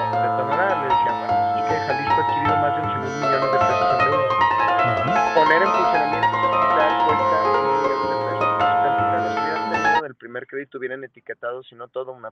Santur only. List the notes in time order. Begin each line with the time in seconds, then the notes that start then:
Already playing: C5 D#5 F5 A5
0.13 F5
0.53 A5
0.70 G#5
0.90 A#5
1.09 A5
1.29 F5
1.70 A5
1.90 G#5
2.10 A#5
2.29 A5
2.48 F5
3.23 E5
3.33 D#5
3.42 C5
3.53 F5
3.61 E5
3.70 D#5
3.81 F5
3.90 E5
4.00 D#5
4.12 C5
4.30 C6
4.41 A#5
4.51 A5
4.59 G#5
4.68 F5
4.79 E5
4.88 D#5
4.97 E5
5.07 F5
5.16 G#5
5.26 A5
5.37 A#5
5.46 C6
5.66 D#5
5.74 E5
5.84 F5
5.94 G#5
6.13 A5
6.23 A#5
6.33 C6
6.43 C5
6.53 D#5
6.62 E5
6.70 F5
6.80 G#5
6.90 A5
7.00 A#5
7.09 C6
7.19 C5
7.45 G#4
7.54 A#4
7.84 C5
8.41 D#5
8.60 F5
9.74 A5
9.84 G#5
9.95 A#5